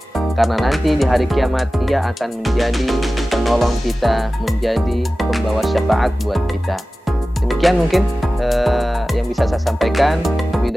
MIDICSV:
0, 0, Header, 1, 4, 480
1, 0, Start_track
1, 0, Tempo, 576923
1, 1086, Time_signature, 4, 2, 24, 8
1, 8909, End_track
2, 0, Start_track
2, 0, Title_t, "Synth stab"
2, 0, Program_c, 0, 62
2, 123, Note_on_c, 0, 55, 94
2, 124, Note_on_c, 0, 58, 84
2, 126, Note_on_c, 0, 63, 86
2, 128, Note_on_c, 0, 67, 101
2, 264, Note_off_c, 0, 55, 0
2, 265, Note_off_c, 0, 58, 0
2, 266, Note_off_c, 0, 63, 0
2, 267, Note_off_c, 0, 67, 0
2, 483, Note_on_c, 0, 55, 78
2, 485, Note_on_c, 0, 58, 74
2, 486, Note_on_c, 0, 63, 72
2, 489, Note_on_c, 0, 67, 83
2, 815, Note_off_c, 0, 55, 0
2, 816, Note_off_c, 0, 58, 0
2, 817, Note_off_c, 0, 63, 0
2, 818, Note_off_c, 0, 67, 0
2, 843, Note_on_c, 0, 55, 77
2, 845, Note_on_c, 0, 58, 71
2, 847, Note_on_c, 0, 63, 71
2, 848, Note_on_c, 0, 67, 88
2, 1065, Note_off_c, 0, 55, 0
2, 1066, Note_off_c, 0, 58, 0
2, 1067, Note_off_c, 0, 63, 0
2, 1068, Note_off_c, 0, 67, 0
2, 1085, Note_on_c, 0, 56, 92
2, 1086, Note_on_c, 0, 61, 86
2, 1088, Note_on_c, 0, 65, 89
2, 1089, Note_on_c, 0, 68, 109
2, 1225, Note_off_c, 0, 56, 0
2, 1226, Note_off_c, 0, 61, 0
2, 1227, Note_off_c, 0, 65, 0
2, 1227, Note_off_c, 0, 68, 0
2, 1444, Note_on_c, 0, 56, 73
2, 1446, Note_on_c, 0, 61, 70
2, 1447, Note_on_c, 0, 65, 71
2, 1449, Note_on_c, 0, 68, 85
2, 1585, Note_off_c, 0, 56, 0
2, 1585, Note_off_c, 0, 61, 0
2, 1586, Note_off_c, 0, 65, 0
2, 1587, Note_off_c, 0, 68, 0
2, 2043, Note_on_c, 0, 58, 95
2, 2044, Note_on_c, 0, 61, 88
2, 2046, Note_on_c, 0, 65, 88
2, 2047, Note_on_c, 0, 68, 104
2, 2184, Note_off_c, 0, 58, 0
2, 2185, Note_off_c, 0, 61, 0
2, 2186, Note_off_c, 0, 65, 0
2, 2186, Note_off_c, 0, 68, 0
2, 2401, Note_on_c, 0, 58, 78
2, 2402, Note_on_c, 0, 61, 70
2, 2404, Note_on_c, 0, 65, 72
2, 2405, Note_on_c, 0, 68, 88
2, 2734, Note_off_c, 0, 58, 0
2, 2735, Note_off_c, 0, 61, 0
2, 2736, Note_off_c, 0, 65, 0
2, 2737, Note_off_c, 0, 68, 0
2, 2762, Note_on_c, 0, 58, 78
2, 2764, Note_on_c, 0, 61, 72
2, 2766, Note_on_c, 0, 65, 71
2, 2768, Note_on_c, 0, 68, 91
2, 2985, Note_off_c, 0, 58, 0
2, 2986, Note_off_c, 0, 61, 0
2, 2987, Note_off_c, 0, 65, 0
2, 2987, Note_off_c, 0, 68, 0
2, 3002, Note_on_c, 0, 56, 97
2, 3003, Note_on_c, 0, 60, 87
2, 3004, Note_on_c, 0, 65, 90
2, 3007, Note_on_c, 0, 68, 101
2, 3144, Note_off_c, 0, 56, 0
2, 3144, Note_off_c, 0, 60, 0
2, 3145, Note_off_c, 0, 65, 0
2, 3146, Note_off_c, 0, 68, 0
2, 3362, Note_on_c, 0, 56, 77
2, 3363, Note_on_c, 0, 60, 72
2, 3365, Note_on_c, 0, 65, 67
2, 3366, Note_on_c, 0, 68, 85
2, 3504, Note_off_c, 0, 56, 0
2, 3504, Note_off_c, 0, 60, 0
2, 3505, Note_off_c, 0, 65, 0
2, 3506, Note_off_c, 0, 68, 0
2, 3962, Note_on_c, 0, 55, 94
2, 3963, Note_on_c, 0, 58, 87
2, 3965, Note_on_c, 0, 63, 86
2, 3967, Note_on_c, 0, 67, 109
2, 4104, Note_off_c, 0, 55, 0
2, 4104, Note_off_c, 0, 58, 0
2, 4105, Note_off_c, 0, 63, 0
2, 4106, Note_off_c, 0, 67, 0
2, 4321, Note_on_c, 0, 55, 80
2, 4323, Note_on_c, 0, 58, 71
2, 4325, Note_on_c, 0, 63, 68
2, 4326, Note_on_c, 0, 67, 85
2, 4654, Note_off_c, 0, 55, 0
2, 4655, Note_off_c, 0, 58, 0
2, 4656, Note_off_c, 0, 63, 0
2, 4657, Note_off_c, 0, 67, 0
2, 4682, Note_on_c, 0, 55, 81
2, 4684, Note_on_c, 0, 58, 73
2, 4686, Note_on_c, 0, 63, 72
2, 4688, Note_on_c, 0, 67, 89
2, 4905, Note_off_c, 0, 55, 0
2, 4906, Note_off_c, 0, 58, 0
2, 4907, Note_off_c, 0, 63, 0
2, 4907, Note_off_c, 0, 67, 0
2, 4921, Note_on_c, 0, 56, 96
2, 4923, Note_on_c, 0, 61, 89
2, 4925, Note_on_c, 0, 65, 88
2, 4927, Note_on_c, 0, 68, 105
2, 5063, Note_off_c, 0, 56, 0
2, 5064, Note_off_c, 0, 61, 0
2, 5065, Note_off_c, 0, 65, 0
2, 5066, Note_off_c, 0, 68, 0
2, 5282, Note_on_c, 0, 56, 76
2, 5284, Note_on_c, 0, 61, 68
2, 5286, Note_on_c, 0, 65, 71
2, 5288, Note_on_c, 0, 68, 87
2, 5424, Note_off_c, 0, 56, 0
2, 5425, Note_off_c, 0, 61, 0
2, 5426, Note_off_c, 0, 65, 0
2, 5427, Note_off_c, 0, 68, 0
2, 5883, Note_on_c, 0, 58, 99
2, 5884, Note_on_c, 0, 61, 89
2, 5886, Note_on_c, 0, 65, 87
2, 5888, Note_on_c, 0, 68, 105
2, 6024, Note_off_c, 0, 58, 0
2, 6025, Note_off_c, 0, 61, 0
2, 6026, Note_off_c, 0, 65, 0
2, 6027, Note_off_c, 0, 68, 0
2, 6243, Note_on_c, 0, 58, 81
2, 6245, Note_on_c, 0, 61, 71
2, 6247, Note_on_c, 0, 65, 71
2, 6248, Note_on_c, 0, 68, 85
2, 6576, Note_off_c, 0, 58, 0
2, 6576, Note_off_c, 0, 61, 0
2, 6577, Note_off_c, 0, 65, 0
2, 6578, Note_off_c, 0, 68, 0
2, 6603, Note_on_c, 0, 58, 78
2, 6605, Note_on_c, 0, 61, 73
2, 6607, Note_on_c, 0, 65, 72
2, 6608, Note_on_c, 0, 68, 84
2, 6825, Note_off_c, 0, 58, 0
2, 6826, Note_off_c, 0, 61, 0
2, 6827, Note_off_c, 0, 65, 0
2, 6828, Note_off_c, 0, 68, 0
2, 6843, Note_on_c, 0, 56, 93
2, 6845, Note_on_c, 0, 60, 86
2, 6846, Note_on_c, 0, 65, 86
2, 6848, Note_on_c, 0, 68, 102
2, 6984, Note_off_c, 0, 56, 0
2, 6985, Note_off_c, 0, 60, 0
2, 6986, Note_off_c, 0, 65, 0
2, 6987, Note_off_c, 0, 68, 0
2, 7204, Note_on_c, 0, 56, 78
2, 7205, Note_on_c, 0, 60, 73
2, 7207, Note_on_c, 0, 65, 70
2, 7209, Note_on_c, 0, 68, 85
2, 7345, Note_off_c, 0, 56, 0
2, 7345, Note_off_c, 0, 60, 0
2, 7346, Note_off_c, 0, 65, 0
2, 7347, Note_off_c, 0, 68, 0
2, 7803, Note_on_c, 0, 55, 98
2, 7805, Note_on_c, 0, 58, 85
2, 7807, Note_on_c, 0, 63, 91
2, 7808, Note_on_c, 0, 67, 100
2, 7944, Note_off_c, 0, 55, 0
2, 7945, Note_off_c, 0, 58, 0
2, 7946, Note_off_c, 0, 63, 0
2, 7947, Note_off_c, 0, 67, 0
2, 8163, Note_on_c, 0, 55, 82
2, 8165, Note_on_c, 0, 58, 73
2, 8167, Note_on_c, 0, 63, 74
2, 8168, Note_on_c, 0, 67, 87
2, 8496, Note_off_c, 0, 55, 0
2, 8496, Note_off_c, 0, 58, 0
2, 8497, Note_off_c, 0, 63, 0
2, 8498, Note_off_c, 0, 67, 0
2, 8523, Note_on_c, 0, 55, 77
2, 8525, Note_on_c, 0, 58, 71
2, 8526, Note_on_c, 0, 63, 73
2, 8528, Note_on_c, 0, 67, 89
2, 8745, Note_off_c, 0, 55, 0
2, 8746, Note_off_c, 0, 58, 0
2, 8746, Note_off_c, 0, 63, 0
2, 8747, Note_off_c, 0, 67, 0
2, 8763, Note_on_c, 0, 56, 94
2, 8765, Note_on_c, 0, 61, 87
2, 8766, Note_on_c, 0, 65, 89
2, 8768, Note_on_c, 0, 68, 107
2, 8904, Note_off_c, 0, 56, 0
2, 8905, Note_off_c, 0, 61, 0
2, 8906, Note_off_c, 0, 65, 0
2, 8907, Note_off_c, 0, 68, 0
2, 8909, End_track
3, 0, Start_track
3, 0, Title_t, "Analog synth bass"
3, 0, Program_c, 1, 38
3, 124, Note_on_c, 1, 39, 104
3, 436, Note_off_c, 1, 39, 0
3, 487, Note_on_c, 1, 37, 91
3, 797, Note_off_c, 1, 37, 0
3, 845, Note_on_c, 1, 39, 104
3, 1052, Note_off_c, 1, 39, 0
3, 1084, Note_on_c, 1, 37, 107
3, 1396, Note_off_c, 1, 37, 0
3, 1446, Note_on_c, 1, 41, 95
3, 1757, Note_off_c, 1, 41, 0
3, 2043, Note_on_c, 1, 34, 107
3, 2355, Note_off_c, 1, 34, 0
3, 2406, Note_on_c, 1, 32, 95
3, 2716, Note_off_c, 1, 32, 0
3, 2765, Note_on_c, 1, 34, 93
3, 2972, Note_off_c, 1, 34, 0
3, 3005, Note_on_c, 1, 29, 104
3, 3316, Note_off_c, 1, 29, 0
3, 3366, Note_on_c, 1, 32, 90
3, 3677, Note_off_c, 1, 32, 0
3, 3963, Note_on_c, 1, 39, 108
3, 4275, Note_off_c, 1, 39, 0
3, 4325, Note_on_c, 1, 37, 89
3, 4636, Note_off_c, 1, 37, 0
3, 4685, Note_on_c, 1, 39, 104
3, 4892, Note_off_c, 1, 39, 0
3, 4924, Note_on_c, 1, 37, 104
3, 5235, Note_off_c, 1, 37, 0
3, 5286, Note_on_c, 1, 41, 95
3, 5596, Note_off_c, 1, 41, 0
3, 5883, Note_on_c, 1, 34, 109
3, 6195, Note_off_c, 1, 34, 0
3, 6244, Note_on_c, 1, 32, 95
3, 6556, Note_off_c, 1, 32, 0
3, 6605, Note_on_c, 1, 34, 91
3, 6813, Note_off_c, 1, 34, 0
3, 6845, Note_on_c, 1, 29, 108
3, 7156, Note_off_c, 1, 29, 0
3, 7207, Note_on_c, 1, 32, 86
3, 7517, Note_off_c, 1, 32, 0
3, 7804, Note_on_c, 1, 39, 103
3, 8115, Note_off_c, 1, 39, 0
3, 8166, Note_on_c, 1, 37, 93
3, 8476, Note_off_c, 1, 37, 0
3, 8526, Note_on_c, 1, 39, 107
3, 8733, Note_off_c, 1, 39, 0
3, 8765, Note_on_c, 1, 37, 108
3, 8909, Note_off_c, 1, 37, 0
3, 8909, End_track
4, 0, Start_track
4, 0, Title_t, "Drums"
4, 7, Note_on_c, 9, 82, 77
4, 90, Note_off_c, 9, 82, 0
4, 127, Note_on_c, 9, 82, 71
4, 210, Note_off_c, 9, 82, 0
4, 248, Note_on_c, 9, 82, 56
4, 331, Note_off_c, 9, 82, 0
4, 364, Note_on_c, 9, 42, 66
4, 364, Note_on_c, 9, 82, 47
4, 447, Note_off_c, 9, 42, 0
4, 447, Note_off_c, 9, 82, 0
4, 485, Note_on_c, 9, 37, 110
4, 486, Note_on_c, 9, 36, 94
4, 486, Note_on_c, 9, 82, 75
4, 568, Note_off_c, 9, 37, 0
4, 569, Note_off_c, 9, 36, 0
4, 570, Note_off_c, 9, 82, 0
4, 605, Note_on_c, 9, 39, 86
4, 607, Note_on_c, 9, 82, 74
4, 689, Note_off_c, 9, 39, 0
4, 690, Note_off_c, 9, 82, 0
4, 725, Note_on_c, 9, 82, 53
4, 808, Note_off_c, 9, 82, 0
4, 845, Note_on_c, 9, 36, 87
4, 845, Note_on_c, 9, 42, 72
4, 845, Note_on_c, 9, 82, 52
4, 928, Note_off_c, 9, 36, 0
4, 928, Note_off_c, 9, 42, 0
4, 928, Note_off_c, 9, 82, 0
4, 964, Note_on_c, 9, 82, 83
4, 1047, Note_off_c, 9, 82, 0
4, 1083, Note_on_c, 9, 82, 64
4, 1084, Note_on_c, 9, 36, 110
4, 1166, Note_off_c, 9, 82, 0
4, 1167, Note_off_c, 9, 36, 0
4, 1203, Note_on_c, 9, 82, 48
4, 1286, Note_off_c, 9, 82, 0
4, 1323, Note_on_c, 9, 42, 63
4, 1323, Note_on_c, 9, 82, 44
4, 1406, Note_off_c, 9, 42, 0
4, 1406, Note_off_c, 9, 82, 0
4, 1442, Note_on_c, 9, 82, 67
4, 1446, Note_on_c, 9, 36, 85
4, 1526, Note_off_c, 9, 82, 0
4, 1529, Note_off_c, 9, 36, 0
4, 1562, Note_on_c, 9, 82, 70
4, 1563, Note_on_c, 9, 37, 95
4, 1645, Note_off_c, 9, 82, 0
4, 1647, Note_off_c, 9, 37, 0
4, 1684, Note_on_c, 9, 82, 56
4, 1767, Note_off_c, 9, 82, 0
4, 1805, Note_on_c, 9, 42, 86
4, 1805, Note_on_c, 9, 82, 63
4, 1888, Note_off_c, 9, 42, 0
4, 1888, Note_off_c, 9, 82, 0
4, 1927, Note_on_c, 9, 82, 74
4, 2010, Note_off_c, 9, 82, 0
4, 2043, Note_on_c, 9, 36, 97
4, 2045, Note_on_c, 9, 38, 60
4, 2045, Note_on_c, 9, 82, 72
4, 2127, Note_off_c, 9, 36, 0
4, 2128, Note_off_c, 9, 38, 0
4, 2129, Note_off_c, 9, 82, 0
4, 2164, Note_on_c, 9, 38, 56
4, 2166, Note_on_c, 9, 82, 58
4, 2247, Note_off_c, 9, 38, 0
4, 2249, Note_off_c, 9, 82, 0
4, 2283, Note_on_c, 9, 38, 75
4, 2283, Note_on_c, 9, 42, 68
4, 2283, Note_on_c, 9, 82, 46
4, 2366, Note_off_c, 9, 38, 0
4, 2366, Note_off_c, 9, 42, 0
4, 2366, Note_off_c, 9, 82, 0
4, 2403, Note_on_c, 9, 38, 68
4, 2404, Note_on_c, 9, 82, 79
4, 2487, Note_off_c, 9, 38, 0
4, 2488, Note_off_c, 9, 82, 0
4, 2524, Note_on_c, 9, 38, 84
4, 2526, Note_on_c, 9, 82, 71
4, 2607, Note_off_c, 9, 38, 0
4, 2609, Note_off_c, 9, 82, 0
4, 2644, Note_on_c, 9, 38, 79
4, 2645, Note_on_c, 9, 82, 54
4, 2727, Note_off_c, 9, 38, 0
4, 2728, Note_off_c, 9, 82, 0
4, 2764, Note_on_c, 9, 38, 105
4, 2765, Note_on_c, 9, 42, 71
4, 2765, Note_on_c, 9, 82, 52
4, 2847, Note_off_c, 9, 38, 0
4, 2848, Note_off_c, 9, 42, 0
4, 2848, Note_off_c, 9, 82, 0
4, 2884, Note_on_c, 9, 38, 90
4, 2884, Note_on_c, 9, 82, 84
4, 2967, Note_off_c, 9, 38, 0
4, 2967, Note_off_c, 9, 82, 0
4, 3005, Note_on_c, 9, 36, 113
4, 3005, Note_on_c, 9, 49, 106
4, 3005, Note_on_c, 9, 82, 65
4, 3006, Note_on_c, 9, 76, 75
4, 3088, Note_off_c, 9, 36, 0
4, 3088, Note_off_c, 9, 49, 0
4, 3088, Note_off_c, 9, 82, 0
4, 3089, Note_off_c, 9, 76, 0
4, 3124, Note_on_c, 9, 82, 52
4, 3207, Note_off_c, 9, 82, 0
4, 3243, Note_on_c, 9, 69, 76
4, 3244, Note_on_c, 9, 42, 62
4, 3244, Note_on_c, 9, 82, 45
4, 3326, Note_off_c, 9, 69, 0
4, 3327, Note_off_c, 9, 42, 0
4, 3327, Note_off_c, 9, 82, 0
4, 3362, Note_on_c, 9, 76, 76
4, 3364, Note_on_c, 9, 82, 69
4, 3366, Note_on_c, 9, 36, 84
4, 3445, Note_off_c, 9, 76, 0
4, 3447, Note_off_c, 9, 82, 0
4, 3449, Note_off_c, 9, 36, 0
4, 3482, Note_on_c, 9, 82, 71
4, 3565, Note_off_c, 9, 82, 0
4, 3604, Note_on_c, 9, 76, 80
4, 3604, Note_on_c, 9, 82, 57
4, 3687, Note_off_c, 9, 76, 0
4, 3687, Note_off_c, 9, 82, 0
4, 3723, Note_on_c, 9, 69, 80
4, 3725, Note_on_c, 9, 36, 106
4, 3725, Note_on_c, 9, 37, 101
4, 3726, Note_on_c, 9, 42, 86
4, 3726, Note_on_c, 9, 82, 62
4, 3807, Note_off_c, 9, 69, 0
4, 3808, Note_off_c, 9, 36, 0
4, 3808, Note_off_c, 9, 37, 0
4, 3810, Note_off_c, 9, 42, 0
4, 3810, Note_off_c, 9, 82, 0
4, 3847, Note_on_c, 9, 82, 82
4, 3930, Note_off_c, 9, 82, 0
4, 3963, Note_on_c, 9, 36, 97
4, 3965, Note_on_c, 9, 82, 72
4, 4046, Note_off_c, 9, 36, 0
4, 4048, Note_off_c, 9, 82, 0
4, 4086, Note_on_c, 9, 82, 57
4, 4169, Note_off_c, 9, 82, 0
4, 4203, Note_on_c, 9, 69, 60
4, 4203, Note_on_c, 9, 76, 63
4, 4204, Note_on_c, 9, 42, 68
4, 4204, Note_on_c, 9, 82, 47
4, 4286, Note_off_c, 9, 69, 0
4, 4286, Note_off_c, 9, 76, 0
4, 4287, Note_off_c, 9, 42, 0
4, 4287, Note_off_c, 9, 82, 0
4, 4324, Note_on_c, 9, 37, 109
4, 4325, Note_on_c, 9, 82, 78
4, 4407, Note_off_c, 9, 37, 0
4, 4408, Note_off_c, 9, 82, 0
4, 4446, Note_on_c, 9, 39, 93
4, 4448, Note_on_c, 9, 82, 68
4, 4529, Note_off_c, 9, 39, 0
4, 4531, Note_off_c, 9, 82, 0
4, 4566, Note_on_c, 9, 82, 53
4, 4649, Note_off_c, 9, 82, 0
4, 4683, Note_on_c, 9, 69, 75
4, 4686, Note_on_c, 9, 42, 74
4, 4686, Note_on_c, 9, 82, 51
4, 4767, Note_off_c, 9, 69, 0
4, 4769, Note_off_c, 9, 42, 0
4, 4769, Note_off_c, 9, 82, 0
4, 4805, Note_on_c, 9, 37, 100
4, 4805, Note_on_c, 9, 82, 84
4, 4888, Note_off_c, 9, 82, 0
4, 4889, Note_off_c, 9, 37, 0
4, 4924, Note_on_c, 9, 36, 116
4, 4924, Note_on_c, 9, 82, 65
4, 4925, Note_on_c, 9, 76, 75
4, 5007, Note_off_c, 9, 36, 0
4, 5008, Note_off_c, 9, 76, 0
4, 5008, Note_off_c, 9, 82, 0
4, 5043, Note_on_c, 9, 82, 54
4, 5127, Note_off_c, 9, 82, 0
4, 5162, Note_on_c, 9, 69, 77
4, 5164, Note_on_c, 9, 42, 64
4, 5164, Note_on_c, 9, 82, 44
4, 5245, Note_off_c, 9, 69, 0
4, 5248, Note_off_c, 9, 42, 0
4, 5248, Note_off_c, 9, 82, 0
4, 5283, Note_on_c, 9, 76, 74
4, 5283, Note_on_c, 9, 82, 68
4, 5286, Note_on_c, 9, 36, 83
4, 5366, Note_off_c, 9, 82, 0
4, 5367, Note_off_c, 9, 76, 0
4, 5369, Note_off_c, 9, 36, 0
4, 5402, Note_on_c, 9, 82, 70
4, 5404, Note_on_c, 9, 37, 95
4, 5485, Note_off_c, 9, 82, 0
4, 5487, Note_off_c, 9, 37, 0
4, 5523, Note_on_c, 9, 76, 74
4, 5523, Note_on_c, 9, 82, 54
4, 5607, Note_off_c, 9, 76, 0
4, 5607, Note_off_c, 9, 82, 0
4, 5644, Note_on_c, 9, 69, 80
4, 5645, Note_on_c, 9, 42, 83
4, 5645, Note_on_c, 9, 82, 64
4, 5727, Note_off_c, 9, 69, 0
4, 5728, Note_off_c, 9, 42, 0
4, 5728, Note_off_c, 9, 82, 0
4, 5767, Note_on_c, 9, 82, 80
4, 5850, Note_off_c, 9, 82, 0
4, 5884, Note_on_c, 9, 36, 101
4, 5885, Note_on_c, 9, 82, 70
4, 5967, Note_off_c, 9, 36, 0
4, 5969, Note_off_c, 9, 82, 0
4, 6006, Note_on_c, 9, 82, 58
4, 6090, Note_off_c, 9, 82, 0
4, 6124, Note_on_c, 9, 42, 68
4, 6124, Note_on_c, 9, 82, 50
4, 6125, Note_on_c, 9, 69, 62
4, 6125, Note_on_c, 9, 76, 61
4, 6126, Note_on_c, 9, 36, 93
4, 6207, Note_off_c, 9, 42, 0
4, 6207, Note_off_c, 9, 82, 0
4, 6208, Note_off_c, 9, 69, 0
4, 6208, Note_off_c, 9, 76, 0
4, 6209, Note_off_c, 9, 36, 0
4, 6244, Note_on_c, 9, 37, 110
4, 6245, Note_on_c, 9, 82, 80
4, 6327, Note_off_c, 9, 37, 0
4, 6329, Note_off_c, 9, 82, 0
4, 6365, Note_on_c, 9, 39, 89
4, 6367, Note_on_c, 9, 82, 70
4, 6448, Note_off_c, 9, 39, 0
4, 6450, Note_off_c, 9, 82, 0
4, 6485, Note_on_c, 9, 82, 54
4, 6568, Note_off_c, 9, 82, 0
4, 6605, Note_on_c, 9, 36, 85
4, 6605, Note_on_c, 9, 42, 74
4, 6605, Note_on_c, 9, 69, 72
4, 6605, Note_on_c, 9, 82, 53
4, 6688, Note_off_c, 9, 36, 0
4, 6688, Note_off_c, 9, 42, 0
4, 6688, Note_off_c, 9, 69, 0
4, 6688, Note_off_c, 9, 82, 0
4, 6724, Note_on_c, 9, 82, 89
4, 6808, Note_off_c, 9, 82, 0
4, 6844, Note_on_c, 9, 82, 63
4, 6845, Note_on_c, 9, 36, 115
4, 6847, Note_on_c, 9, 76, 73
4, 6927, Note_off_c, 9, 82, 0
4, 6928, Note_off_c, 9, 36, 0
4, 6930, Note_off_c, 9, 76, 0
4, 6965, Note_on_c, 9, 82, 51
4, 7048, Note_off_c, 9, 82, 0
4, 7085, Note_on_c, 9, 42, 64
4, 7085, Note_on_c, 9, 69, 74
4, 7085, Note_on_c, 9, 82, 46
4, 7168, Note_off_c, 9, 69, 0
4, 7169, Note_off_c, 9, 42, 0
4, 7169, Note_off_c, 9, 82, 0
4, 7203, Note_on_c, 9, 82, 68
4, 7205, Note_on_c, 9, 76, 79
4, 7207, Note_on_c, 9, 36, 88
4, 7286, Note_off_c, 9, 82, 0
4, 7288, Note_off_c, 9, 76, 0
4, 7290, Note_off_c, 9, 36, 0
4, 7323, Note_on_c, 9, 82, 73
4, 7406, Note_off_c, 9, 82, 0
4, 7443, Note_on_c, 9, 82, 57
4, 7444, Note_on_c, 9, 76, 77
4, 7526, Note_off_c, 9, 82, 0
4, 7527, Note_off_c, 9, 76, 0
4, 7564, Note_on_c, 9, 37, 110
4, 7565, Note_on_c, 9, 36, 110
4, 7565, Note_on_c, 9, 42, 89
4, 7565, Note_on_c, 9, 82, 66
4, 7566, Note_on_c, 9, 69, 83
4, 7647, Note_off_c, 9, 37, 0
4, 7648, Note_off_c, 9, 36, 0
4, 7649, Note_off_c, 9, 42, 0
4, 7649, Note_off_c, 9, 69, 0
4, 7649, Note_off_c, 9, 82, 0
4, 7687, Note_on_c, 9, 82, 77
4, 7770, Note_off_c, 9, 82, 0
4, 7804, Note_on_c, 9, 36, 99
4, 7806, Note_on_c, 9, 82, 70
4, 7887, Note_off_c, 9, 36, 0
4, 7889, Note_off_c, 9, 82, 0
4, 7927, Note_on_c, 9, 82, 55
4, 8010, Note_off_c, 9, 82, 0
4, 8044, Note_on_c, 9, 42, 67
4, 8044, Note_on_c, 9, 82, 49
4, 8046, Note_on_c, 9, 69, 63
4, 8046, Note_on_c, 9, 76, 64
4, 8128, Note_off_c, 9, 42, 0
4, 8128, Note_off_c, 9, 82, 0
4, 8129, Note_off_c, 9, 69, 0
4, 8129, Note_off_c, 9, 76, 0
4, 8164, Note_on_c, 9, 37, 109
4, 8166, Note_on_c, 9, 82, 77
4, 8248, Note_off_c, 9, 37, 0
4, 8249, Note_off_c, 9, 82, 0
4, 8286, Note_on_c, 9, 39, 89
4, 8287, Note_on_c, 9, 82, 72
4, 8369, Note_off_c, 9, 39, 0
4, 8371, Note_off_c, 9, 82, 0
4, 8407, Note_on_c, 9, 82, 55
4, 8490, Note_off_c, 9, 82, 0
4, 8526, Note_on_c, 9, 69, 74
4, 8527, Note_on_c, 9, 42, 75
4, 8527, Note_on_c, 9, 82, 53
4, 8609, Note_off_c, 9, 69, 0
4, 8610, Note_off_c, 9, 42, 0
4, 8610, Note_off_c, 9, 82, 0
4, 8645, Note_on_c, 9, 82, 86
4, 8646, Note_on_c, 9, 37, 97
4, 8729, Note_off_c, 9, 37, 0
4, 8729, Note_off_c, 9, 82, 0
4, 8765, Note_on_c, 9, 36, 116
4, 8765, Note_on_c, 9, 82, 64
4, 8767, Note_on_c, 9, 76, 75
4, 8848, Note_off_c, 9, 36, 0
4, 8848, Note_off_c, 9, 82, 0
4, 8850, Note_off_c, 9, 76, 0
4, 8883, Note_on_c, 9, 82, 52
4, 8909, Note_off_c, 9, 82, 0
4, 8909, End_track
0, 0, End_of_file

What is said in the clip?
karena nanti di hari kiamat ia akan menjadi penolong kita, menjadi pembawa syafaat buat kita. Demikian mungkin uh, yang bisa saya sampaikan. Lebih